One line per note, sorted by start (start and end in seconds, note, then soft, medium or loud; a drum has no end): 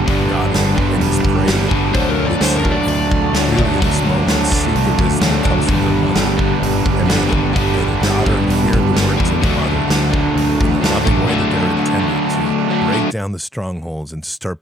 0.08 0.27 G1 medium
0.08 0.31 G2 medium
0.08 0.31 D3 medium
0.08 0.30 G3 medium
0.08 0.31 B3 medium
0.08 0.32 D4 medium
0.08 0.32 G4 medium
0.08 kick medium
0.08 open hi-hat soft
0.27 0.53 G3 medium
0.27 0.53 D4 medium
0.32 0.51 G1 medium
0.32 0.53 B3 medium
0.32 0.53 D4 medium
0.32 0.54 G4 medium
0.53 0.73 G1 medium
0.53 0.77 G2 medium
0.53 0.77 D3 medium
0.53 0.76 G3 medium
0.53 0.77 B3 medium
0.53 0.78 D4 medium
0.53 0.78 G4 medium
0.53 snare medium
0.53 open hi-hat soft
0.75 0.97 G1 medium
0.75 1.44 G2 medium
0.75 1.46 D3 medium
0.75 0.89 G3 medium
0.75 0.89 B3 medium
0.75 1.21 D4 medium
0.75 kick medium
0.79 0.89 D4 medium
0.79 0.87 G4 medium
0.89 1.11 G3 soft
0.89 1.11 B3 soft
0.89 1.10 D4 medium
0.89 1.10 G4 medium
1.00 1.19 E1 medium
1.00 open hi-hat soft
1.11 1.36 G3 soft
1.11 1.35 B3 soft
1.11 1.34 D4 medium
1.11 1.34 G4 medium
1.22 1.43 G1 medium
1.22 1.45 G3 medium
1.22 1.46 B3 medium
1.22 1.47 D4 medium
1.22 kick medium
1.35 1.46 G3 soft
1.35 1.46 B3 soft
1.35 1.46 D4 medium
1.35 1.46 G4 medium
1.46 1.67 G1 medium
1.46 1.70 G2 medium
1.46 1.71 D3 medium
1.46 1.69 G3 medium
1.46 1.70 B3 medium
1.46 1.71 D4 medium
1.46 1.71 G4 medium
1.46 snare loud
1.46 open hi-hat soft
1.70 1.90 G1 medium
1.70 1.94 G2 medium
1.70 1.92 D3 medium
1.70 1.82 G3 medium
1.70 1.82 B3 medium
1.70 1.82 D4 medium
1.70 1.81 G4 medium
1.70 kick medium
1.82 1.93 G3 soft
1.82 1.94 B3 soft
1.82 1.93 D4 soft
1.82 1.94 G4 medium
1.93 2.32 D2 medium
1.93 2.17 D3 medium
1.93 2.15 F#3 medium
1.93 2.16 A3 medium
1.93 2.17 D4 medium
1.93 2.18 F#4 medium
1.93 2.10 C5 medium
1.93 kick loud
1.93 open hi-hat soft
2.10 2.25 A#4 medium
2.16 2.40 F#3 medium
2.16 2.41 A3 medium
2.16 2.41 D4 medium
2.16 2.41 F#4 medium
2.25 2.40 D5 medium
2.40 2.78 D2 medium
2.40 2.64 D3 medium
2.40 2.62 F#3 medium
2.40 2.64 A3 medium
2.40 2.65 D4 medium
2.40 2.65 F#4 medium
2.40 2.57 C5 medium
2.40 snare loud
2.40 open hi-hat soft
2.56 2.71 A#4 medium
2.62 3.32 D3 medium
2.62 2.76 F#3 medium
2.62 2.76 A3 medium
2.62 3.10 D4 medium
2.62 kick medium
2.66 2.76 D4 medium
2.66 2.74 F#4 medium
2.72 2.98 F#4 medium
2.72 2.87 D5 medium
2.77 3.00 A3 soft
2.77 3.00 D4 soft
2.87 3.06 D2 medium
2.87 3.79 D5 medium
2.87 open hi-hat soft
2.99 3.23 A3 soft
2.99 3.21 D4 medium
2.99 3.20 F#4 medium
3.11 3.30 D2 medium
3.11 3.33 F#3 soft
3.11 3.34 A3 medium
3.11 3.36 D4 medium
3.11 kick medium
3.21 3.34 A3 soft
3.21 3.33 D4 soft
3.21 3.34 F#4 medium
3.33 3.53 D2 medium
3.33 3.57 D3 medium
3.33 3.56 F#3 medium
3.33 3.56 A3 medium
3.33 3.57 D4 medium
3.33 3.58 F#4 medium
3.33 snare loud
3.33 open hi-hat soft
3.47 snare soft
3.57 3.77 D2 medium
3.57 3.79 D3 medium
3.57 3.69 F#3 medium
3.57 3.69 A3 medium
3.57 3.68 D4 medium
3.57 3.66 F#4 medium
3.57 kick medium
3.67 3.79 A3 soft
3.67 3.79 D4 medium
3.67 3.79 F#4 medium
3.78 4.00 D2 medium
3.78 4.03 D3 medium
3.78 4.02 F#3 medium
3.78 4.03 A3 medium
3.78 4.04 D4 medium
3.78 4.04 F#4 medium
3.78 kick medium
3.78 open hi-hat soft
4.03 4.23 D2 medium
4.03 4.26 F#3 medium
4.03 4.26 A3 medium
4.03 4.27 D4 medium
4.03 4.27 F#4 medium
4.26 4.46 D2 medium
4.26 4.51 D3 medium
4.26 4.48 F#3 medium
4.26 4.49 A3 medium
4.26 4.50 D4 medium
4.26 4.51 F#4 medium
4.26 snare medium
4.26 open hi-hat soft
4.49 4.70 D2 medium
4.49 4.62 F#3 medium
4.49 4.62 A3 medium
4.49 4.97 D4 medium
4.49 4.60 F#4 medium
4.49 kick medium
4.53 5.20 D3 medium
4.53 4.99 F#3 soft
4.61 4.85 A3 soft
4.61 4.85 D4 medium
4.61 4.83 F#4 medium
4.75 4.94 C2 medium
4.75 open hi-hat soft
4.85 5.09 A3 soft
4.85 5.07 D4 soft
4.85 5.06 F#4 medium
4.98 5.17 D2 medium
4.98 5.20 F#3 medium
4.98 5.21 A3 medium
4.98 5.23 D4 medium
4.98 kick medium
5.07 5.20 A3 soft
5.07 5.20 D4 soft
5.07 5.20 F#4 medium
5.20 5.40 D2 medium
5.20 5.44 D3 medium
5.20 5.42 F#3 medium
5.20 5.43 A3 medium
5.20 5.44 D4 medium
5.20 5.45 F#4 medium
5.20 snare loud
5.20 open hi-hat soft
5.43 5.64 D2 medium
5.43 5.56 F#3 medium
5.43 5.57 A3 medium
5.43 5.56 D4 medium
5.43 5.55 F#4 medium
5.43 kick medium
5.48 5.66 D3 medium
5.56 5.67 A3 soft
5.56 5.67 D4 soft
5.56 5.68 F#4 soft
5.67 6.06 G1 medium
5.67 5.91 G2 medium
5.67 5.91 D3 medium
5.67 5.90 G3 medium
5.67 5.91 B3 medium
5.67 5.91 D4 medium
5.67 5.92 G4 medium
5.67 kick loud
5.67 open hi-hat soft
5.91 6.13 G3 medium
5.91 6.12 B3 medium
5.91 6.13 D4 medium
5.91 6.13 G4 medium
6.13 6.53 G1 medium
6.13 6.38 G2 medium
6.13 6.37 D3 medium
6.13 6.34 G3 medium
6.13 6.35 B3 medium
6.13 6.35 D4 medium
6.13 6.37 G4 medium
6.13 snare medium
6.13 open hi-hat soft
6.35 7.06 D3 medium
6.35 6.48 G3 medium
6.35 6.47 B3 medium
6.35 6.47 D4 medium
6.35 6.46 G4 medium
6.39 7.06 G2 medium
6.39 6.86 G3 soft
6.39 kick medium
6.47 6.72 G3 soft
6.47 6.71 B3 soft
6.47 6.71 D4 soft
6.47 6.70 G4 soft
6.62 6.81 G1 medium
6.62 open hi-hat soft
6.71 6.94 G3 soft
6.71 6.93 B3 soft
6.71 6.93 D4 medium
6.71 6.92 G4 medium
6.84 7.05 G1 medium
6.84 7.07 G3 soft
6.84 7.07 B3 medium
6.84 7.09 D4 medium
6.84 kick medium
6.93 7.04 G3 soft
6.93 7.05 B3 soft
6.93 7.04 D4 soft
6.93 7.05 G4 medium
7.05 7.30 G2 medium
7.05 7.30 D3 medium
7.05 7.26 G3 medium
7.05 7.27 B3 medium
7.05 7.29 D4 medium
7.05 7.29 G4 medium
7.09 7.28 G1 medium
7.09 snare loud
7.09 open hi-hat soft
7.28 7.54 D3 medium
7.28 7.42 G3 medium
7.28 7.41 B3 medium
7.28 7.40 D4 medium
7.28 7.39 G4 medium
7.32 7.51 G1 medium
7.32 7.52 G2 medium
7.32 kick medium
7.40 7.51 G3 soft
7.40 7.52 B3 soft
7.40 7.52 D4 soft
7.40 7.52 G4 medium
7.52 7.77 G2 medium
7.52 7.77 D3 medium
7.52 7.74 G3 medium
7.52 7.76 B3 medium
7.52 7.77 D4 medium
7.52 7.77 G4 medium
7.56 7.75 G1 medium
7.56 9.16 G3 medium
7.56 kick medium
7.56 open hi-hat soft
7.76 7.98 G1 medium
7.76 8.00 G3 medium
7.76 7.99 B3 medium
7.76 8.00 D4 medium
7.76 8.00 G4 medium
8.00 8.21 G1 medium
8.00 8.25 G2 medium
8.00 8.25 D3 medium
8.00 8.22 G3 medium
8.00 8.23 B3 medium
8.00 8.24 D4 medium
8.00 8.25 G4 medium
8.00 snare loud
8.00 open hi-hat soft
8.24 8.45 G1 medium
8.24 8.93 G2 medium
8.24 8.95 D3 medium
8.24 8.36 G3 medium
8.24 8.37 B3 medium
8.24 8.71 D4 medium
8.24 8.35 G4 medium
8.24 kick medium
8.36 8.60 G3 soft
8.36 8.59 B3 soft
8.36 8.59 D4 soft
8.36 8.58 G4 medium
8.48 8.67 E1 medium
8.48 open hi-hat soft
8.59 8.84 G3 soft
8.59 8.83 B3 soft
8.59 8.82 D4 medium
8.59 8.81 G4 medium
8.71 8.91 G1 medium
8.71 8.95 G3 soft
8.71 8.95 B3 medium
8.71 8.97 D4 medium
8.71 kick medium
8.82 8.92 G3 soft
8.82 8.93 B3 soft
8.82 8.93 D4 soft
8.82 8.94 G4 medium
8.93 9.15 G1 medium
8.93 9.18 G2 medium
8.93 9.18 D3 medium
8.93 9.15 G3 medium
8.93 9.17 B3 medium
8.93 9.17 D4 medium
8.93 9.18 G4 medium
8.93 snare loud
8.93 open hi-hat soft
9.17 9.44 E2 medium
9.17 9.40 D3 medium
9.17 9.30 G3 medium
9.17 9.29 B3 medium
9.17 9.29 D4 medium
9.17 9.27 G4 medium
9.17 kick medium
9.22 9.43 G2 medium
9.29 9.41 G3 soft
9.29 9.42 B3 soft
9.29 9.41 D4 medium
9.29 9.42 G4 medium
9.41 9.81 D2 medium
9.41 9.62 D3 medium
9.41 9.66 F#3 medium
9.41 9.64 A3 medium
9.41 9.65 D4 medium
9.41 9.65 F#4 medium
9.41 kick medium
9.41 open hi-hat soft
9.64 9.86 D3 medium
9.64 9.88 F#3 medium
9.64 9.87 A3 medium
9.64 9.87 D4 medium
9.64 9.88 F#4 medium
9.87 10.27 D2 medium
9.87 10.10 D3 medium
9.87 10.13 F#3 medium
9.87 10.11 A3 medium
9.87 10.12 D4 medium
9.87 10.13 F#4 medium
9.87 snare loud
9.87 open hi-hat soft
10.12 10.24 D3 medium
10.12 10.60 F#3 medium
10.12 10.24 A3 medium
10.12 10.24 D4 medium
10.12 10.23 F#4 medium
10.12 kick medium
10.24 10.48 A3 soft
10.24 10.48 D4 soft
10.24 10.46 F#4 medium
10.36 10.55 D2 medium
10.36 open hi-hat soft
10.47 10.70 A3 soft
10.47 10.70 D4 medium
10.47 10.68 F#4 medium
10.59 10.79 D2 medium
10.59 10.82 F#3 soft
10.59 10.82 A3 medium
10.59 10.84 D4 medium
10.59 kick medium
10.70 10.81 A3 soft
10.70 10.81 D4 soft
10.70 10.82 F#4 soft
10.81 11.01 D2 medium
10.81 11.03 D3 medium
10.81 11.27 F#3 medium
10.81 11.04 A3 medium
10.81 11.05 D4 medium
10.81 11.06 F#4 medium
10.81 snare medium
10.81 open hi-hat soft
10.96 snare soft
11.04 11.25 A1 medium
11.04 11.17 D3 medium
11.04 11.18 A3 medium
11.04 11.16 D4 medium
11.04 11.15 F#4 medium
11.04 kick medium
11.09 11.26 D3 medium
11.16 11.28 A3 soft
11.16 11.28 D4 soft
11.16 11.29 F#4 medium
11.28 11.51 D3 medium
11.28 11.52 F#3 medium
11.28 11.52 A3 medium
11.28 11.53 D4 medium
11.28 11.53 F#4 medium
11.53 11.75 D3 medium
11.53 11.74 F#3 medium
11.53 11.76 A3 medium
11.53 11.77 D4 medium
11.53 11.78 F#4 medium
11.75 11.99 D3 medium
11.75 12.01 F#3 medium
11.75 12.00 A3 medium
11.75 12.01 D4 medium
11.75 12.01 F#4 medium
12.00 12.12 D3 medium
12.00 12.46 F#3 medium
12.00 12.12 A3 medium
12.00 12.12 D4 medium
12.00 12.11 F#4 medium
12.12 12.36 A3 soft
12.12 12.35 D4 soft
12.12 12.34 F#4 medium
12.35 12.60 A3 soft
12.35 12.58 D4 soft
12.35 12.57 F#4 medium
12.45 12.69 F#3 soft
12.45 12.69 A3 medium
12.45 12.70 D4 medium
12.58 12.69 A3 soft
12.58 12.69 D4 soft
12.58 12.70 F#4 medium
12.69 12.93 D3 medium
12.69 13.12 F#3 medium
12.69 12.94 A3 medium
12.69 12.94 D4 medium
12.69 12.94 F#4 medium
12.94 13.06 D3 medium
12.94 13.06 A3 medium
12.94 13.05 D4 medium
12.94 13.03 F#4 medium
13.05 13.12 A3 soft
13.05 13.12 D4 soft
13.05 13.12 F#4 medium